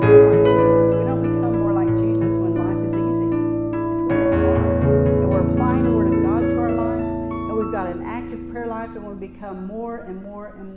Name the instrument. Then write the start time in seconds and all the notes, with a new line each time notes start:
harp
Already playing: E4 E5
0.01 A1 A2 G#4
0.32 E3
0.45 B4
0.58 D4
0.92 E4
1.24 D4
1.53 E4
1.87 A2
2.21 E3
2.56 D4
2.93 E4
3.32 D4
3.73 E4
4.09 A1 C#5
4.32 E2
4.55 A2
4.81 C#3
5.06 E3
5.31 A3
5.57 C#4
5.84 E4
6.12 A4
6.41 C#5
6.69 E5
6.99 A5
7.31 C#6
7.61 E6